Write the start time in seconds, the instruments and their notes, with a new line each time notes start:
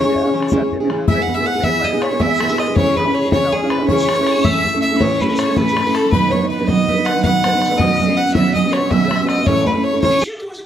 Already playing: mandolin C#5, fiddle C#5, tin whistle C#6
0.05 steel-string acoustic guitar C#4 E4 G#4
0.16 bodhran
0.24 steel-string acoustic guitar C#4 E4 G#4
0.33 steel-string acoustic guitar E3 C#4 E4 G#4
0.42 bodhran
0.51 steel-string acoustic guitar C#3 E3 C#4 E4 G#4, bodhran
0.61 steel-string acoustic guitar C#4 E4 G#4
0.72 bodhran
0.80 steel-string acoustic guitar C#4 E4 G#4
0.89 steel-string acoustic guitar E3 C#4 E4 G#4, bodhran
1.08 steel-string acoustic guitar E3 B3 E4 G#4, mandolin E5, fiddle E5, tin whistle E6, bodhran
1.22 fiddle F#5
1.27 steel-string acoustic guitar E3 B3 E4 G#4, bodhran
1.34 steel-string acoustic guitar E4 G#4, mandolin E5, fiddle E5, tin whistle E6
1.39 steel-string acoustic guitar B3
1.46 fiddle F#5, mandolin F#5, tin whistle F#6
1.55 steel-string acoustic guitar B3 E4 G#4
1.64 steel-string acoustic guitar E3 B3 E4 G#4, fiddle E5, mandolin E5, tin whistle E6, bodhran
1.83 steel-string acoustic guitar E3 B3 E4 G#4, mandolin D#5, fiddle D#5, tin whistle D#6, bodhran
1.93 steel-string acoustic guitar B3 E4 G#4
2.01 mandolin C#5, fiddle C#5, tin whistle C#6, bodhran
2.11 steel-string acoustic guitar B3 E4 G#4
2.20 steel-string acoustic guitar E3 B3 E4 G#4, mandolin E5, fiddle E5, tin whistle E6, bodhran
2.40 steel-string acoustic guitar E3 B3 E4 G#4, tin whistle E6, bodhran
2.49 steel-string acoustic guitar B3 E4 G#4
2.58 mandolin D#5, fiddle D#5, tin whistle D#6, bodhran
2.67 steel-string acoustic guitar B3 E4 G#4
2.76 steel-string acoustic guitar C#3 E3 C#4 E4 G#4, mandolin C#5, fiddle C#5, tin whistle C#6, bodhran
2.96 steel-string acoustic guitar E3 C#4 E4 G#4, fiddle B4, mandolin B4, tin whistle B5, bodhran
3.05 steel-string acoustic guitar C#4 E4 G#4
3.14 fiddle C#5, mandolin C#5
3.23 steel-string acoustic guitar C#4 E4 G#4
3.32 steel-string acoustic guitar C#3 E3 C#4 E4 G#4, fiddle C#5, mandolin C#5, tin whistle C#6, bodhran
3.52 steel-string acoustic guitar E3 C#4 E4 G#4, mandolin G#4, fiddle G#4, tin whistle G#5, bodhran
3.62 steel-string acoustic guitar C#4 E4 G#4
3.70 mandolin B4, fiddle B4, tin whistle B5, bodhran
3.80 steel-string acoustic guitar C#4 E4 G#4
3.88 steel-string acoustic guitar C#3 E3 C#4 E4 G#4, fiddle C#5, mandolin C#5, tin whistle C#6, bodhran
4.09 steel-string acoustic guitar E3 C#4 G#4, bodhran
4.17 steel-string acoustic guitar C#4 E4 G#4
4.27 bodhran
4.36 steel-string acoustic guitar C#4 E4 G#4
4.45 steel-string acoustic guitar A2 E3 A3 C#4 E4 A4, fiddle E5, mandolin E5, tin whistle E6, bodhran
4.64 steel-string acoustic guitar A3 C#4 E4 A4, bodhran
4.74 steel-string acoustic guitar A3 C#4 E4 A4
4.82 fiddle E5, mandolin E5, tin whistle E6
4.92 steel-string acoustic guitar A3 C#4 E4 A4
4.97 steel-string acoustic guitar A2, tin whistle B5
5.01 steel-string acoustic guitar E3 A3 C#4 E4 A4, mandolin C#5, fiddle C#5, tin whistle C#6, bodhran
5.21 steel-string acoustic guitar A3 C#4 E4 A4, fiddle B4, tin whistle B5, bodhran
5.30 steel-string acoustic guitar A3 C#4 E4 A4
5.39 fiddle C#5, mandolin C#5, tin whistle C#6, bodhran
5.48 steel-string acoustic guitar A3 C#4 E4 A4
5.57 steel-string acoustic guitar A2 E3 A3 C#4 E4 A4, mandolin B4, fiddle B4, tin whistle B5, bodhran
5.76 steel-string acoustic guitar A3 C#4 E4 A4, bodhran
5.86 steel-string acoustic guitar A3 C#4 E4 A4
5.94 fiddle A4, mandolin A4, bodhran
6.04 steel-string acoustic guitar A3 C#4 E4 A4
6.11 steel-string acoustic guitar B2 D#3 F#3 B3 D#4 B4, fiddle B4, mandolin B4, tin whistle B5, bodhran
6.31 steel-string acoustic guitar F#3 B3 D#4 B4, fiddle C#5, mandolin C#5, tin whistle C#6, bodhran
6.41 steel-string acoustic guitar F#3 B3 D#4 B4
6.49 fiddle B4, mandolin B4, tin whistle B5
6.59 steel-string acoustic guitar F#3 B3 D#4 B4
6.67 steel-string acoustic guitar B2 D#3 F#3 B3 D#4 B4, fiddle D#5, mandolin D#5, tin whistle D#6, bodhran
6.87 steel-string acoustic guitar F#3 B3 D#4 B4, mandolin E5, bodhran
6.97 steel-string acoustic guitar F#3 B3 D#4 B4
7.05 fiddle F#5, mandolin F#5, tin whistle F#6, bodhran
7.14 steel-string acoustic guitar F#3 B3 D#4 B4
7.22 steel-string acoustic guitar B2 D#3 F#3 B3 D#4 B4, fiddle F#5, mandolin F#5, tin whistle F#6, bodhran
7.44 steel-string acoustic guitar F#3 B3 D#4 B4, bodhran
7.53 steel-string acoustic guitar F#3 B3 D#4 B4
7.62 bodhran
7.70 steel-string acoustic guitar F#3 B3 D#4 B4
7.78 steel-string acoustic guitar B2 D#3 F#3 B3 C#4 F#4, fiddle D#5, mandolin D#5, tin whistle D#6, bodhran
8.00 steel-string acoustic guitar F#3 B3 C#4 F#4, mandolin E5, bodhran
8.08 steel-string acoustic guitar F#3 B3 C#4 F#4
8.17 fiddle F#5, mandolin F#5, tin whistle F#6
8.26 steel-string acoustic guitar F#3 B3 C#4 F#4
8.34 steel-string acoustic guitar B2 D#3 F#3 B3 C#4 F#4, fiddle E5, mandolin E5, tin whistle E6, bodhran
8.54 steel-string acoustic guitar F#3 B3 C#4 F#4, fiddle D#5, mandolin D#5, tin whistle D#6, bodhran
8.64 steel-string acoustic guitar F#3 B3 C#4 F#4
8.73 fiddle C#5, mandolin C#5, tin whistle C#6, bodhran
8.82 steel-string acoustic guitar F#3 B3 C#4 F#4
8.91 steel-string acoustic guitar B2 D#3 F#3 B3 C#4 F#4, fiddle E5, mandolin E5, tin whistle E6, bodhran
9.11 steel-string acoustic guitar F#3 B3 C#4 F#4, bodhran
9.21 steel-string acoustic guitar F#3 B3 C#4 F#4
9.28 fiddle D#5, mandolin D#5, bodhran
9.38 steel-string acoustic guitar F#3 B3 C#4 F#4
9.46 steel-string acoustic guitar A2 E3 A3 C#4 E4 A4, fiddle C#5, mandolin C#5, tin whistle C#6, bodhran
9.66 steel-string acoustic guitar A3 C#4 E4 A4, fiddle B4, mandolin B4, tin whistle B5, bodhran
9.75 steel-string acoustic guitar A3 C#4 E4 A4
9.84 fiddle C#5, mandolin C#5, tin whistle C#6
9.93 steel-string acoustic guitar A3 C#4 E4 A4
10.02 steel-string acoustic guitar A2 E3 A3 C#4 E4 A4, fiddle C#5, mandolin C#5, tin whistle C#6, bodhran